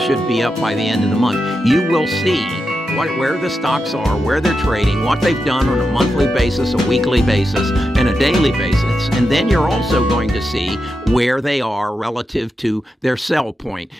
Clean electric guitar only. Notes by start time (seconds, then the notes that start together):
0.00 F#4
0.37 E4
0.56 E4
0.76 B3
0.95 B3
3.67 E5
3.86 B4
4.06 A4
6.20 D5
6.40 B4
6.60 A4
6.80 F#4
6.98 A4
7.17 G4
9.32 E4
9.71 A4
9.90 C#5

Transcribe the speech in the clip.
should be up by the end of the month, you will see what where the stocks are, where they're trading, what they've done on a monthly basis, a weekly basis, and a daily basis. And then you're also going to see where they are relative to their sell point